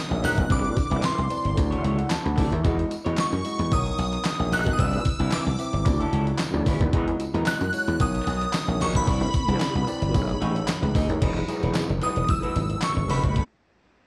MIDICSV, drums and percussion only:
0, 0, Header, 1, 2, 480
1, 0, Start_track
1, 0, Tempo, 535714
1, 451, Time_signature, 4, 2, 24, 8
1, 12051, End_track
2, 0, Start_track
2, 0, Title_t, "Drums"
2, 213, Note_on_c, 9, 54, 54
2, 214, Note_on_c, 9, 46, 70
2, 302, Note_off_c, 9, 54, 0
2, 304, Note_off_c, 9, 46, 0
2, 339, Note_on_c, 9, 36, 95
2, 340, Note_on_c, 9, 42, 58
2, 429, Note_off_c, 9, 36, 0
2, 429, Note_off_c, 9, 42, 0
2, 449, Note_on_c, 9, 36, 99
2, 451, Note_on_c, 9, 42, 84
2, 454, Note_on_c, 9, 54, 38
2, 538, Note_off_c, 9, 36, 0
2, 540, Note_off_c, 9, 42, 0
2, 543, Note_off_c, 9, 54, 0
2, 579, Note_on_c, 9, 42, 37
2, 669, Note_off_c, 9, 42, 0
2, 686, Note_on_c, 9, 42, 82
2, 689, Note_on_c, 9, 36, 89
2, 691, Note_on_c, 9, 54, 46
2, 776, Note_off_c, 9, 42, 0
2, 778, Note_off_c, 9, 36, 0
2, 781, Note_off_c, 9, 54, 0
2, 817, Note_on_c, 9, 42, 49
2, 907, Note_off_c, 9, 42, 0
2, 924, Note_on_c, 9, 39, 86
2, 925, Note_on_c, 9, 54, 85
2, 931, Note_on_c, 9, 38, 104
2, 934, Note_on_c, 9, 42, 86
2, 1013, Note_off_c, 9, 39, 0
2, 1014, Note_off_c, 9, 54, 0
2, 1021, Note_off_c, 9, 38, 0
2, 1024, Note_off_c, 9, 42, 0
2, 1059, Note_on_c, 9, 42, 35
2, 1149, Note_off_c, 9, 42, 0
2, 1168, Note_on_c, 9, 42, 69
2, 1169, Note_on_c, 9, 54, 55
2, 1257, Note_off_c, 9, 42, 0
2, 1259, Note_off_c, 9, 54, 0
2, 1298, Note_on_c, 9, 42, 52
2, 1387, Note_off_c, 9, 42, 0
2, 1410, Note_on_c, 9, 54, 48
2, 1411, Note_on_c, 9, 36, 104
2, 1413, Note_on_c, 9, 42, 93
2, 1500, Note_off_c, 9, 36, 0
2, 1500, Note_off_c, 9, 54, 0
2, 1502, Note_off_c, 9, 42, 0
2, 1544, Note_on_c, 9, 42, 35
2, 1634, Note_off_c, 9, 42, 0
2, 1653, Note_on_c, 9, 42, 74
2, 1742, Note_off_c, 9, 42, 0
2, 1780, Note_on_c, 9, 42, 49
2, 1869, Note_off_c, 9, 42, 0
2, 1885, Note_on_c, 9, 39, 94
2, 1887, Note_on_c, 9, 42, 94
2, 1888, Note_on_c, 9, 54, 93
2, 1892, Note_on_c, 9, 38, 121
2, 1974, Note_off_c, 9, 39, 0
2, 1977, Note_off_c, 9, 42, 0
2, 1977, Note_off_c, 9, 54, 0
2, 1982, Note_off_c, 9, 38, 0
2, 2022, Note_on_c, 9, 42, 38
2, 2112, Note_off_c, 9, 42, 0
2, 2130, Note_on_c, 9, 36, 105
2, 2132, Note_on_c, 9, 54, 52
2, 2134, Note_on_c, 9, 46, 67
2, 2220, Note_off_c, 9, 36, 0
2, 2221, Note_off_c, 9, 54, 0
2, 2223, Note_off_c, 9, 46, 0
2, 2261, Note_on_c, 9, 42, 54
2, 2350, Note_off_c, 9, 42, 0
2, 2370, Note_on_c, 9, 42, 83
2, 2371, Note_on_c, 9, 36, 102
2, 2377, Note_on_c, 9, 54, 36
2, 2460, Note_off_c, 9, 36, 0
2, 2460, Note_off_c, 9, 42, 0
2, 2467, Note_off_c, 9, 54, 0
2, 2501, Note_on_c, 9, 42, 37
2, 2591, Note_off_c, 9, 42, 0
2, 2608, Note_on_c, 9, 42, 81
2, 2615, Note_on_c, 9, 54, 47
2, 2698, Note_off_c, 9, 42, 0
2, 2705, Note_off_c, 9, 54, 0
2, 2741, Note_on_c, 9, 42, 49
2, 2830, Note_off_c, 9, 42, 0
2, 2845, Note_on_c, 9, 39, 92
2, 2845, Note_on_c, 9, 54, 88
2, 2852, Note_on_c, 9, 38, 111
2, 2855, Note_on_c, 9, 42, 87
2, 2934, Note_off_c, 9, 39, 0
2, 2934, Note_off_c, 9, 54, 0
2, 2942, Note_off_c, 9, 38, 0
2, 2945, Note_off_c, 9, 42, 0
2, 2979, Note_on_c, 9, 42, 35
2, 3068, Note_off_c, 9, 42, 0
2, 3089, Note_on_c, 9, 42, 67
2, 3092, Note_on_c, 9, 54, 62
2, 3178, Note_off_c, 9, 42, 0
2, 3182, Note_off_c, 9, 54, 0
2, 3218, Note_on_c, 9, 42, 50
2, 3308, Note_off_c, 9, 42, 0
2, 3330, Note_on_c, 9, 42, 96
2, 3331, Note_on_c, 9, 36, 110
2, 3332, Note_on_c, 9, 54, 47
2, 3420, Note_off_c, 9, 42, 0
2, 3421, Note_off_c, 9, 36, 0
2, 3421, Note_off_c, 9, 54, 0
2, 3463, Note_on_c, 9, 42, 36
2, 3553, Note_off_c, 9, 42, 0
2, 3566, Note_on_c, 9, 54, 36
2, 3573, Note_on_c, 9, 42, 77
2, 3656, Note_off_c, 9, 54, 0
2, 3662, Note_off_c, 9, 42, 0
2, 3699, Note_on_c, 9, 42, 50
2, 3789, Note_off_c, 9, 42, 0
2, 3805, Note_on_c, 9, 39, 97
2, 3807, Note_on_c, 9, 54, 93
2, 3808, Note_on_c, 9, 42, 94
2, 3813, Note_on_c, 9, 38, 112
2, 3895, Note_off_c, 9, 39, 0
2, 3897, Note_off_c, 9, 54, 0
2, 3898, Note_off_c, 9, 42, 0
2, 3902, Note_off_c, 9, 38, 0
2, 4051, Note_on_c, 9, 54, 53
2, 4055, Note_on_c, 9, 46, 71
2, 4140, Note_off_c, 9, 54, 0
2, 4145, Note_off_c, 9, 46, 0
2, 4180, Note_on_c, 9, 36, 94
2, 4181, Note_on_c, 9, 42, 59
2, 4270, Note_off_c, 9, 36, 0
2, 4270, Note_off_c, 9, 42, 0
2, 4290, Note_on_c, 9, 36, 102
2, 4290, Note_on_c, 9, 42, 85
2, 4380, Note_off_c, 9, 36, 0
2, 4380, Note_off_c, 9, 42, 0
2, 4420, Note_on_c, 9, 42, 37
2, 4510, Note_off_c, 9, 42, 0
2, 4526, Note_on_c, 9, 42, 85
2, 4529, Note_on_c, 9, 36, 95
2, 4533, Note_on_c, 9, 54, 46
2, 4615, Note_off_c, 9, 42, 0
2, 4619, Note_off_c, 9, 36, 0
2, 4623, Note_off_c, 9, 54, 0
2, 4656, Note_on_c, 9, 42, 49
2, 4746, Note_off_c, 9, 42, 0
2, 4763, Note_on_c, 9, 39, 91
2, 4767, Note_on_c, 9, 54, 96
2, 4771, Note_on_c, 9, 38, 109
2, 4774, Note_on_c, 9, 42, 92
2, 4853, Note_off_c, 9, 39, 0
2, 4857, Note_off_c, 9, 54, 0
2, 4860, Note_off_c, 9, 38, 0
2, 4863, Note_off_c, 9, 42, 0
2, 4897, Note_on_c, 9, 42, 37
2, 4987, Note_off_c, 9, 42, 0
2, 5006, Note_on_c, 9, 42, 64
2, 5014, Note_on_c, 9, 54, 61
2, 5095, Note_off_c, 9, 42, 0
2, 5104, Note_off_c, 9, 54, 0
2, 5135, Note_on_c, 9, 42, 46
2, 5225, Note_off_c, 9, 42, 0
2, 5248, Note_on_c, 9, 42, 95
2, 5250, Note_on_c, 9, 36, 116
2, 5254, Note_on_c, 9, 54, 48
2, 5338, Note_off_c, 9, 42, 0
2, 5339, Note_off_c, 9, 36, 0
2, 5343, Note_off_c, 9, 54, 0
2, 5382, Note_on_c, 9, 42, 37
2, 5471, Note_off_c, 9, 42, 0
2, 5492, Note_on_c, 9, 42, 77
2, 5582, Note_off_c, 9, 42, 0
2, 5618, Note_on_c, 9, 42, 49
2, 5708, Note_off_c, 9, 42, 0
2, 5721, Note_on_c, 9, 39, 96
2, 5724, Note_on_c, 9, 42, 97
2, 5729, Note_on_c, 9, 38, 118
2, 5731, Note_on_c, 9, 54, 92
2, 5811, Note_off_c, 9, 39, 0
2, 5814, Note_off_c, 9, 42, 0
2, 5819, Note_off_c, 9, 38, 0
2, 5821, Note_off_c, 9, 54, 0
2, 5970, Note_on_c, 9, 36, 103
2, 5971, Note_on_c, 9, 54, 56
2, 5972, Note_on_c, 9, 46, 69
2, 6059, Note_off_c, 9, 36, 0
2, 6060, Note_off_c, 9, 54, 0
2, 6062, Note_off_c, 9, 46, 0
2, 6100, Note_on_c, 9, 36, 87
2, 6100, Note_on_c, 9, 42, 58
2, 6189, Note_off_c, 9, 36, 0
2, 6189, Note_off_c, 9, 42, 0
2, 6211, Note_on_c, 9, 36, 100
2, 6211, Note_on_c, 9, 42, 89
2, 6300, Note_off_c, 9, 36, 0
2, 6301, Note_off_c, 9, 42, 0
2, 6341, Note_on_c, 9, 42, 37
2, 6430, Note_off_c, 9, 42, 0
2, 6449, Note_on_c, 9, 42, 84
2, 6452, Note_on_c, 9, 54, 46
2, 6538, Note_off_c, 9, 42, 0
2, 6542, Note_off_c, 9, 54, 0
2, 6581, Note_on_c, 9, 42, 52
2, 6671, Note_off_c, 9, 42, 0
2, 6684, Note_on_c, 9, 54, 91
2, 6686, Note_on_c, 9, 39, 92
2, 6693, Note_on_c, 9, 38, 116
2, 6696, Note_on_c, 9, 42, 89
2, 6774, Note_off_c, 9, 54, 0
2, 6775, Note_off_c, 9, 39, 0
2, 6783, Note_off_c, 9, 38, 0
2, 6786, Note_off_c, 9, 42, 0
2, 6817, Note_on_c, 9, 42, 35
2, 6907, Note_off_c, 9, 42, 0
2, 6925, Note_on_c, 9, 42, 65
2, 6932, Note_on_c, 9, 54, 63
2, 7014, Note_off_c, 9, 42, 0
2, 7022, Note_off_c, 9, 54, 0
2, 7056, Note_on_c, 9, 42, 47
2, 7146, Note_off_c, 9, 42, 0
2, 7167, Note_on_c, 9, 42, 103
2, 7169, Note_on_c, 9, 36, 105
2, 7172, Note_on_c, 9, 54, 48
2, 7257, Note_off_c, 9, 42, 0
2, 7259, Note_off_c, 9, 36, 0
2, 7261, Note_off_c, 9, 54, 0
2, 7300, Note_on_c, 9, 42, 36
2, 7389, Note_off_c, 9, 42, 0
2, 7409, Note_on_c, 9, 42, 83
2, 7411, Note_on_c, 9, 54, 35
2, 7499, Note_off_c, 9, 42, 0
2, 7501, Note_off_c, 9, 54, 0
2, 7539, Note_on_c, 9, 42, 52
2, 7628, Note_off_c, 9, 42, 0
2, 7645, Note_on_c, 9, 39, 94
2, 7648, Note_on_c, 9, 42, 96
2, 7648, Note_on_c, 9, 54, 94
2, 7653, Note_on_c, 9, 38, 119
2, 7735, Note_off_c, 9, 39, 0
2, 7738, Note_off_c, 9, 42, 0
2, 7738, Note_off_c, 9, 54, 0
2, 7742, Note_off_c, 9, 38, 0
2, 7889, Note_on_c, 9, 54, 56
2, 7895, Note_on_c, 9, 46, 68
2, 7978, Note_off_c, 9, 54, 0
2, 7985, Note_off_c, 9, 46, 0
2, 8020, Note_on_c, 9, 36, 91
2, 8020, Note_on_c, 9, 42, 59
2, 8109, Note_off_c, 9, 36, 0
2, 8110, Note_off_c, 9, 42, 0
2, 8130, Note_on_c, 9, 36, 102
2, 8130, Note_on_c, 9, 42, 83
2, 8136, Note_on_c, 9, 54, 38
2, 8219, Note_off_c, 9, 36, 0
2, 8220, Note_off_c, 9, 42, 0
2, 8225, Note_off_c, 9, 54, 0
2, 8260, Note_on_c, 9, 42, 37
2, 8350, Note_off_c, 9, 42, 0
2, 8367, Note_on_c, 9, 42, 83
2, 8370, Note_on_c, 9, 36, 93
2, 8374, Note_on_c, 9, 54, 45
2, 8457, Note_off_c, 9, 42, 0
2, 8459, Note_off_c, 9, 36, 0
2, 8464, Note_off_c, 9, 54, 0
2, 8499, Note_on_c, 9, 42, 51
2, 8589, Note_off_c, 9, 42, 0
2, 8605, Note_on_c, 9, 39, 88
2, 8610, Note_on_c, 9, 54, 93
2, 8613, Note_on_c, 9, 38, 113
2, 8616, Note_on_c, 9, 42, 86
2, 8695, Note_off_c, 9, 39, 0
2, 8699, Note_off_c, 9, 54, 0
2, 8703, Note_off_c, 9, 38, 0
2, 8706, Note_off_c, 9, 42, 0
2, 8740, Note_on_c, 9, 42, 36
2, 8829, Note_off_c, 9, 42, 0
2, 8848, Note_on_c, 9, 42, 67
2, 8853, Note_on_c, 9, 54, 60
2, 8938, Note_off_c, 9, 42, 0
2, 8943, Note_off_c, 9, 54, 0
2, 8977, Note_on_c, 9, 42, 50
2, 9067, Note_off_c, 9, 42, 0
2, 9089, Note_on_c, 9, 42, 97
2, 9090, Note_on_c, 9, 36, 105
2, 9094, Note_on_c, 9, 54, 49
2, 9179, Note_off_c, 9, 42, 0
2, 9180, Note_off_c, 9, 36, 0
2, 9184, Note_off_c, 9, 54, 0
2, 9223, Note_on_c, 9, 42, 35
2, 9313, Note_off_c, 9, 42, 0
2, 9334, Note_on_c, 9, 42, 75
2, 9424, Note_off_c, 9, 42, 0
2, 9463, Note_on_c, 9, 42, 51
2, 9552, Note_off_c, 9, 42, 0
2, 9569, Note_on_c, 9, 39, 97
2, 9569, Note_on_c, 9, 54, 91
2, 9571, Note_on_c, 9, 42, 94
2, 9576, Note_on_c, 9, 38, 116
2, 9658, Note_off_c, 9, 39, 0
2, 9659, Note_off_c, 9, 54, 0
2, 9661, Note_off_c, 9, 42, 0
2, 9666, Note_off_c, 9, 38, 0
2, 9705, Note_on_c, 9, 42, 36
2, 9795, Note_off_c, 9, 42, 0
2, 9811, Note_on_c, 9, 36, 97
2, 9814, Note_on_c, 9, 54, 55
2, 9817, Note_on_c, 9, 46, 69
2, 9901, Note_off_c, 9, 36, 0
2, 9903, Note_off_c, 9, 54, 0
2, 9906, Note_off_c, 9, 46, 0
2, 9942, Note_on_c, 9, 42, 57
2, 10032, Note_off_c, 9, 42, 0
2, 10051, Note_on_c, 9, 36, 99
2, 10052, Note_on_c, 9, 42, 85
2, 10052, Note_on_c, 9, 49, 87
2, 10141, Note_off_c, 9, 36, 0
2, 10142, Note_off_c, 9, 42, 0
2, 10142, Note_off_c, 9, 49, 0
2, 10182, Note_on_c, 9, 42, 33
2, 10272, Note_off_c, 9, 42, 0
2, 10290, Note_on_c, 9, 42, 72
2, 10294, Note_on_c, 9, 54, 45
2, 10380, Note_off_c, 9, 42, 0
2, 10384, Note_off_c, 9, 54, 0
2, 10420, Note_on_c, 9, 42, 49
2, 10510, Note_off_c, 9, 42, 0
2, 10524, Note_on_c, 9, 39, 84
2, 10526, Note_on_c, 9, 54, 86
2, 10532, Note_on_c, 9, 38, 107
2, 10535, Note_on_c, 9, 42, 84
2, 10614, Note_off_c, 9, 39, 0
2, 10615, Note_off_c, 9, 54, 0
2, 10622, Note_off_c, 9, 38, 0
2, 10625, Note_off_c, 9, 42, 0
2, 10658, Note_on_c, 9, 42, 32
2, 10748, Note_off_c, 9, 42, 0
2, 10766, Note_on_c, 9, 42, 69
2, 10774, Note_on_c, 9, 54, 55
2, 10855, Note_off_c, 9, 42, 0
2, 10863, Note_off_c, 9, 54, 0
2, 10896, Note_on_c, 9, 42, 47
2, 10986, Note_off_c, 9, 42, 0
2, 11008, Note_on_c, 9, 42, 97
2, 11010, Note_on_c, 9, 36, 111
2, 11013, Note_on_c, 9, 54, 46
2, 11097, Note_off_c, 9, 42, 0
2, 11099, Note_off_c, 9, 36, 0
2, 11102, Note_off_c, 9, 54, 0
2, 11140, Note_on_c, 9, 42, 37
2, 11230, Note_off_c, 9, 42, 0
2, 11251, Note_on_c, 9, 42, 78
2, 11254, Note_on_c, 9, 54, 31
2, 11341, Note_off_c, 9, 42, 0
2, 11343, Note_off_c, 9, 54, 0
2, 11376, Note_on_c, 9, 42, 50
2, 11466, Note_off_c, 9, 42, 0
2, 11484, Note_on_c, 9, 39, 91
2, 11487, Note_on_c, 9, 42, 93
2, 11492, Note_on_c, 9, 38, 118
2, 11492, Note_on_c, 9, 54, 88
2, 11574, Note_off_c, 9, 39, 0
2, 11577, Note_off_c, 9, 42, 0
2, 11581, Note_off_c, 9, 38, 0
2, 11582, Note_off_c, 9, 54, 0
2, 11731, Note_on_c, 9, 54, 52
2, 11735, Note_on_c, 9, 46, 67
2, 11820, Note_off_c, 9, 54, 0
2, 11825, Note_off_c, 9, 46, 0
2, 11859, Note_on_c, 9, 36, 86
2, 11859, Note_on_c, 9, 42, 58
2, 11949, Note_off_c, 9, 36, 0
2, 11949, Note_off_c, 9, 42, 0
2, 11970, Note_on_c, 9, 36, 94
2, 11970, Note_on_c, 9, 42, 81
2, 12051, Note_off_c, 9, 36, 0
2, 12051, Note_off_c, 9, 42, 0
2, 12051, End_track
0, 0, End_of_file